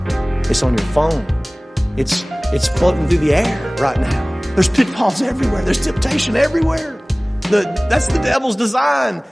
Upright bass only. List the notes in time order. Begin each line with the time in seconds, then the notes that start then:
0.10 F1
0.64 G#1
1.29 A#1
1.77 G#1
2.44 C#2
2.77 C2
3.31 A#1
3.96 C2
4.11 D#2
4.43 C#2
5.30 F#2
5.43 F1
5.97 G#1
6.62 A#1
7.10 G#1
7.77 C#2
8.10 C2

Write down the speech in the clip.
It's on your phone. It's, it's floating through the air right now. There's pitfalls everywhere. There's temptation everywhere. The, that's the devil's design.